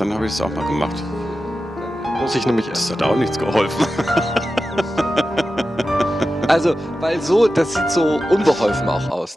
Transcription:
0.00 0.11 D#1 medium
0.00 0.12 D#2 medium
0.00 0.16 D#3 medium
0.00 0.18 G#3 medium
0.00 0.18 B3 medium
0.00 0.18 D#4 medium
0.00 0.18 A#4 medium
0.00 0.18 B4 medium
0.00 0.19 A#5 loud
0.00 0.18 B5 medium
0.18 3.01 D2 medium
0.48 1.00 D3 medium
0.60 2.04 A#4 medium
0.60 2.07 A#5 loud
0.80 1.32 F3 medium
1.12 1.64 G#3 medium
1.45 1.96 A#3 medium
1.77 2.28 F4 medium
2.05 2.59 A#3 medium
2.05 2.14 G#5 loud
2.15 2.23 G5 medium
2.15 3.03 G#5 medium
2.20 2.99 G#4 medium
2.39 2.91 G#3 medium
2.72 3.04 F3 medium
2.99 5.84 D#2 medium
3.03 5.86 D#1 medium
3.03 3.51 G4 medium
3.03 3.54 G5 loud
3.40 3.94 A#2 medium
3.55 4.03 A#4 medium
3.55 4.06 A#5 loud
3.76 4.28 G3 medium
4.08 4.59 A#2 medium
4.08 4.98 F5 medium
4.08 5.01 F6 loud
4.43 4.90 A#3 medium
4.72 5.20 G3 medium
4.98 5.48 A#3 medium
4.98 5.86 D#5 medium
4.98 5.89 D#6 loud
5.30 5.79 G3 medium
5.60 5.90 A#2 medium
5.84 8.66 G2 medium
5.84 7.79 D6 loud
5.88 8.69 G1 medium
5.88 7.76 D5 medium
6.21 6.72 D3 medium
6.54 7.05 G3 medium
6.84 7.36 A#3 medium
7.16 7.67 D4 medium
7.47 7.98 G4 medium
7.75 8.29 D4 medium
7.75 8.21 F5 medium
7.75 8.24 F6 loud
8.09 8.60 A#3 medium
8.21 8.68 G5 medium
8.21 8.71 G6 medium
8.41 8.73 G3 medium
8.68 9.10 C2 medium
8.68 9.10 F5 medium
8.68 9.10 F6 loud
9.04 9.10 G2 medium

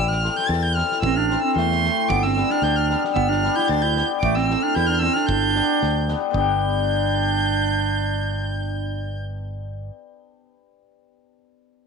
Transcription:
0.00 0.27 A1 loud
0.08 0.38 F6 medium
0.08 snare soft
0.22 0.43 C4 medium
0.22 0.44 E4 medium
0.22 0.44 A4 medium
0.22 0.44 C5 medium
0.22 snare soft
0.36 0.50 G6 loud
0.36 snare soft
0.49 0.81 E2 loud
0.49 0.59 A6 loud
0.49 snare soft
0.59 0.77 G6 loud
0.59 0.64 A6 medium
0.75 0.97 C4 medium
0.75 0.97 E4 medium
0.75 0.97 A4 medium
0.75 0.97 C5 medium
0.75 1.01 F6 loud
0.75 snare soft
0.92 snare soft
1.02 1.35 A1 loud
1.02 1.18 C4 medium
1.02 1.17 E6 medium
1.02 kick medium
1.15 1.44 D4 medium
1.15 1.41 F6 medium
1.29 1.51 C4 medium
1.29 1.51 E4 medium
1.29 1.51 A4 medium
1.29 1.52 C5 medium
1.29 snare soft
1.42 1.56 C4 medium
1.42 1.55 E6 medium
1.56 1.88 E2 loud
1.56 2.12 A3 medium
1.56 2.10 C6 loud
1.56 snare soft
1.71 snare soft
1.83 2.04 C4 medium
1.83 2.04 E4 medium
1.83 2.05 A4 medium
1.83 2.05 C5 medium
1.83 snare soft
2.08 2.42 G1 loud
2.08 2.26 B3 medium
2.08 2.25 D6 loud
2.08 kick medium
2.23 2.52 C4 medium
2.23 2.52 E6 medium
2.23 snare soft
2.36 2.57 B3 medium
2.36 2.58 D4 medium
2.36 2.58 G4 medium
2.36 2.58 B4 medium
2.36 snare soft
2.50 2.62 D4 medium
2.50 2.64 F6 medium
2.50 snare soft
2.62 2.94 D2 loud
2.62 2.76 D4 medium
2.62 2.77 G6 loud
2.62 snare soft
2.76 3.03 D4 medium
2.76 3.03 F6 medium
2.90 3.11 B3 medium
2.90 3.11 D4 medium
2.90 3.11 G4 medium
2.90 3.12 B4 medium
2.90 snare soft
3.04 snare soft
3.14 3.48 G1 loud
3.14 3.31 B3 medium
3.14 3.30 E6 medium
3.14 kick medium
3.28 3.58 D4 medium
3.28 3.57 F6 medium
3.28 snare soft
3.43 3.64 B3 medium
3.43 3.64 D4 medium
3.43 3.64 G4 medium
3.43 3.65 B4 medium
3.43 snare soft
3.56 3.71 E4 medium
3.56 3.70 G6 loud
3.56 snare soft
3.68 4.01 D2 loud
3.68 3.85 D4 medium
3.68 3.83 A6 loud
3.68 snare soft
3.82 4.10 E4 medium
3.82 4.09 G6 loud
3.96 4.17 B3 medium
3.96 4.17 D4 medium
3.96 4.17 G4 medium
3.96 4.18 B4 medium
3.96 snare soft
4.20 4.54 A1 loud
4.20 4.38 A3 medium
4.20 4.37 D6 medium
4.20 kick medium
4.35 4.65 C4 medium
4.35 4.64 E6 medium
4.35 snare soft
4.49 4.70 C4 medium
4.49 4.70 E4 medium
4.49 4.70 A4 medium
4.49 4.71 C5 medium
4.49 snare soft
4.62 4.78 D4 medium
4.62 4.76 F6 medium
4.75 5.08 E2 loud
4.75 4.91 E4 medium
4.75 4.88 G6 loud
4.75 snare soft
4.87 4.95 D4 medium
4.87 4.91 F6 loud
4.87 4.95 G6 medium
4.93 5.04 D4 medium
4.93 4.98 E4 medium
4.93 5.01 F6 loud
4.99 5.23 C4 medium
4.99 5.18 C4 medium
4.99 5.23 E4 medium
4.99 5.15 E6 loud
4.99 snare soft
5.03 5.23 A4 medium
5.03 5.24 C5 medium
5.13 5.30 D4 medium
5.13 5.28 F6 medium
5.13 snare soft
5.27 5.60 G1 loud
5.27 6.08 D4 loud
5.27 6.06 G6 loud
5.27 kick medium
5.55 5.76 B3 medium
5.55 5.76 D4 medium
5.55 5.76 G4 medium
5.55 5.76 B4 medium
5.55 snare soft
5.82 6.14 D2 loud
5.82 snare soft
6.08 6.28 B3 medium
6.08 6.29 D4 medium
6.08 6.29 G4 medium
6.08 6.29 B4 medium
6.08 snare soft
6.31 9.89 G1 loud
6.31 10.45 B3 loud
6.31 10.06 D4 medium
6.31 9.19 D4 medium
6.31 9.19 G6 medium
6.31 kick medium
6.36 9.90 G4 medium
6.36 9.91 B4 loud

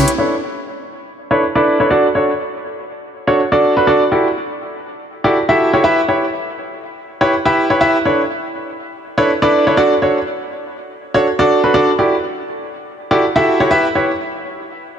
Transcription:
0.08 closed hi-hat medium
0.18 0.34 D4 medium
0.18 0.34 E4 medium
0.18 0.34 A4 medium
0.18 0.34 B4 medium
0.18 0.34 C#5 medium
1.31 1.43 D4 medium
1.31 1.43 E4 medium
1.31 1.43 A4 medium
1.31 1.43 B4 medium
1.31 1.43 C#5 medium
1.55 1.77 D4 medium
1.55 1.77 E4 medium
1.55 1.77 A4 medium
1.55 1.77 B4 medium
1.55 1.77 D5 loud
1.80 1.89 D4 medium
1.80 1.89 E4 medium
1.80 1.89 A4 medium
1.80 1.89 B4 medium
1.80 1.89 C#5 medium
1.90 2.06 D4 medium
1.90 2.06 F#4 medium
1.90 2.06 A4 medium
1.90 2.06 D5 loud
2.15 2.30 D4 medium
2.15 2.30 F#4 medium
2.15 2.30 A4 medium
2.15 2.30 C#5 medium
3.27 3.40 D4 medium
3.27 3.40 F#4 medium
3.27 3.40 A4 medium
3.27 3.40 C#5 medium
3.52 3.73 D4 medium
3.52 3.73 F#4 medium
3.52 3.73 A4 medium
3.52 3.73 D5 loud
3.77 3.86 D4 medium
3.77 3.86 F#4 medium
3.77 3.86 A4 medium
3.77 3.86 B4 medium
3.87 4.02 D4 medium
3.87 4.02 F#4 medium
3.87 4.02 A4 medium
3.87 4.02 D5 loud
4.12 4.27 E4 medium
4.12 4.27 F#4 medium
4.12 4.27 G4 medium
4.12 4.27 A4 medium
4.12 4.27 D5 medium
5.24 5.36 E4 medium
5.24 5.36 F#4 medium
5.24 5.36 G4 medium
5.24 5.36 A4 medium
5.24 5.36 D5 medium
5.49 5.70 E4 medium
5.49 5.70 F#4 medium
5.49 5.70 G4 medium
5.49 5.70 A4 medium
5.49 5.70 E5 loud
5.73 5.82 E4 medium
5.73 5.82 F#4 medium
5.73 5.82 G4 medium
5.73 5.82 A4 medium
5.73 5.82 C#5 medium
5.84 5.99 E4 loud
5.84 5.99 G4 medium
5.84 5.99 B4 medium
5.84 5.99 E5 loud
6.08 6.24 E4 medium
6.08 6.24 G4 medium
6.08 6.24 B4 medium
6.08 6.24 C#5 medium
7.21 7.33 E4 medium
7.21 7.33 G4 medium
7.21 7.33 B4 medium
7.21 7.33 C#5 medium
7.45 7.67 E4 medium
7.45 7.67 G4 medium
7.45 7.67 B4 medium
7.45 7.67 E5 loud
7.70 7.79 E4 medium
7.70 7.79 G4 medium
7.70 7.79 B4 medium
7.70 7.79 C#5 medium
7.81 7.96 E4 medium
7.81 7.96 G4 medium
7.81 7.96 B4 medium
7.81 7.96 E5 loud
8.05 8.21 D4 medium
8.05 8.21 E4 medium
8.05 8.21 A4 medium
8.05 8.21 B4 medium
8.05 8.21 C#5 medium
9.18 9.30 D4 medium
9.18 9.30 E4 medium
9.18 9.30 A4 medium
9.18 9.30 B4 medium
9.18 9.30 C#5 loud
9.42 9.63 D4 medium
9.42 9.63 E4 medium
9.42 9.63 A4 medium
9.42 9.63 B4 medium
9.42 9.63 D5 loud
9.67 9.76 D4 medium
9.67 9.76 E4 medium
9.67 9.76 A4 medium
9.67 9.76 B4 medium
9.67 9.76 C#5 medium
9.77 9.93 D4 medium
9.77 9.93 F#4 medium
9.77 9.93 A4 medium
9.77 9.93 D5 loud
10.02 10.17 D4 medium
10.02 10.17 F#4 medium
10.02 10.17 A4 medium
10.02 10.17 C#5 medium
11.14 11.27 D4 medium
11.14 11.27 F#4 medium
11.14 11.26 A4 medium
11.14 11.27 C#5 medium
11.39 11.60 D4 medium
11.39 11.60 F#4 medium
11.39 11.60 A4 medium
11.39 11.60 D5 loud
11.64 11.72 D4 medium
11.64 11.73 F#4 medium
11.64 11.72 A4 medium
11.64 11.73 B4 medium
11.74 11.89 D4 loud
11.74 11.89 F#4 medium
11.74 11.89 A4 medium
11.74 11.89 D5 loud
11.99 12.14 E4 medium
11.99 12.14 F#4 medium
11.99 12.14 G4 medium
11.99 12.14 A4 medium
11.99 12.14 D5 medium
13.11 13.23 E4 medium
13.11 13.23 F#4 medium
13.11 13.23 G4 medium
13.11 13.23 A4 medium
13.11 13.23 D5 medium
13.36 13.57 E4 medium
13.36 13.57 F#4 medium
13.36 13.57 G4 medium
13.36 13.57 A4 medium
13.36 13.57 E5 loud
13.60 13.69 E4 medium
13.60 13.69 F#4 medium
13.60 13.69 G4 medium
13.60 13.69 A4 medium
13.60 13.69 C#5 medium
13.71 13.86 E4 loud
13.71 13.86 G4 medium
13.71 13.86 B4 medium
13.71 13.86 E5 loud
13.95 14.11 E4 medium
13.95 14.11 G4 medium
13.95 14.11 B4 medium
13.95 14.11 C#5 medium

